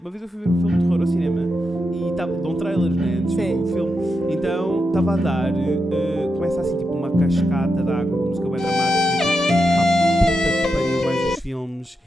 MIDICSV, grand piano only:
0, 0, Header, 1, 2, 480
1, 0, Start_track
1, 0, Tempo, 781250
1, 275, Time_signature, 3, 2, 24, 8
1, 1233, Tempo, 734394
1, 5073, Tempo, 777202
1, 5553, Tempo, 834492
1, 6033, Tempo, 751880
1, 7223, End_track
2, 0, Start_track
2, 0, Title_t, "Grand piano"
2, 0, Program_c, 0, 0
2, 280, Note_on_c, 0, 41, 33
2, 405, Control_c, 0, 64, 127
2, 444, Note_on_c, 0, 53, 28
2, 600, Note_on_c, 0, 64, 26
2, 698, Note_off_c, 0, 53, 0
2, 765, Note_on_c, 0, 69, 29
2, 854, Note_off_c, 0, 64, 0
2, 926, Note_on_c, 0, 72, 29
2, 1016, Note_off_c, 0, 69, 0
2, 1077, Note_on_c, 0, 65, 30
2, 1174, Note_off_c, 0, 72, 0
2, 1240, Note_on_c, 0, 72, 32
2, 1332, Note_off_c, 0, 65, 0
2, 1411, Note_on_c, 0, 69, 31
2, 1499, Note_off_c, 0, 72, 0
2, 1564, Note_on_c, 0, 64, 30
2, 1663, Note_off_c, 0, 69, 0
2, 1696, Note_off_c, 0, 41, 0
2, 1722, Note_off_c, 0, 64, 0
2, 1726, Note_on_c, 0, 41, 39
2, 1731, Control_c, 0, 64, 0
2, 1850, Control_c, 0, 64, 127
2, 1883, Note_on_c, 0, 55, 30
2, 2042, Note_on_c, 0, 64, 32
2, 2138, Note_off_c, 0, 55, 0
2, 2204, Note_on_c, 0, 69, 35
2, 2297, Note_off_c, 0, 64, 0
2, 2354, Note_on_c, 0, 72, 33
2, 2455, Note_off_c, 0, 69, 0
2, 2514, Note_on_c, 0, 67, 34
2, 2608, Note_off_c, 0, 72, 0
2, 2673, Note_on_c, 0, 72, 39
2, 2769, Note_off_c, 0, 67, 0
2, 2827, Note_on_c, 0, 69, 38
2, 2930, Note_off_c, 0, 72, 0
2, 2989, Note_on_c, 0, 64, 40
2, 3088, Note_off_c, 0, 69, 0
2, 3133, Note_off_c, 0, 41, 0
2, 3148, Note_on_c, 0, 41, 44
2, 3154, Note_off_c, 0, 64, 0
2, 3166, Control_c, 0, 64, 0
2, 3280, Control_c, 0, 64, 127
2, 3306, Note_on_c, 0, 55, 36
2, 3469, Note_on_c, 0, 62, 39
2, 3570, Note_off_c, 0, 55, 0
2, 3624, Note_on_c, 0, 69, 40
2, 3728, Note_off_c, 0, 62, 0
2, 3788, Note_on_c, 0, 72, 40
2, 3883, Note_off_c, 0, 69, 0
2, 3946, Note_on_c, 0, 67, 39
2, 4044, Note_off_c, 0, 72, 0
2, 4104, Note_on_c, 0, 72, 44
2, 4203, Note_off_c, 0, 67, 0
2, 4259, Note_on_c, 0, 69, 38
2, 4362, Note_off_c, 0, 72, 0
2, 4422, Note_on_c, 0, 62, 36
2, 4519, Note_off_c, 0, 69, 0
2, 4558, Note_off_c, 0, 41, 0
2, 4585, Note_off_c, 0, 62, 0
2, 4588, Note_on_c, 0, 41, 44
2, 4598, Control_c, 0, 64, 0
2, 4714, Control_c, 0, 64, 127
2, 4741, Note_on_c, 0, 55, 35
2, 4913, Note_on_c, 0, 62, 33
2, 5003, Note_off_c, 0, 55, 0
2, 5066, Note_on_c, 0, 69, 35
2, 5168, Note_off_c, 0, 62, 0
2, 5223, Note_on_c, 0, 71, 37
2, 5322, Note_off_c, 0, 69, 0
2, 5374, Note_on_c, 0, 67, 32
2, 5484, Note_off_c, 0, 71, 0
2, 5537, Note_on_c, 0, 71, 34
2, 5640, Note_off_c, 0, 67, 0
2, 5713, Note_on_c, 0, 69, 30
2, 5804, Note_off_c, 0, 71, 0
2, 5881, Note_on_c, 0, 62, 28
2, 5972, Note_off_c, 0, 69, 0
2, 6009, Note_off_c, 0, 41, 0
2, 6030, Note_on_c, 0, 41, 34
2, 6035, Note_off_c, 0, 62, 0
2, 6043, Control_c, 0, 64, 0
2, 6142, Control_c, 0, 64, 127
2, 6194, Note_on_c, 0, 55, 27
2, 6359, Note_on_c, 0, 64, 28
2, 6455, Note_off_c, 0, 55, 0
2, 6526, Note_on_c, 0, 69, 29
2, 6617, Note_off_c, 0, 64, 0
2, 6677, Note_on_c, 0, 72, 30
2, 6780, Note_off_c, 0, 69, 0
2, 6837, Note_on_c, 0, 67, 27
2, 6934, Note_off_c, 0, 72, 0
2, 6990, Note_on_c, 0, 72, 32
2, 7090, Note_off_c, 0, 67, 0
2, 7151, Note_on_c, 0, 69, 29
2, 7223, Note_off_c, 0, 41, 0
2, 7223, Note_off_c, 0, 69, 0
2, 7223, Note_off_c, 0, 72, 0
2, 7223, End_track
0, 0, End_of_file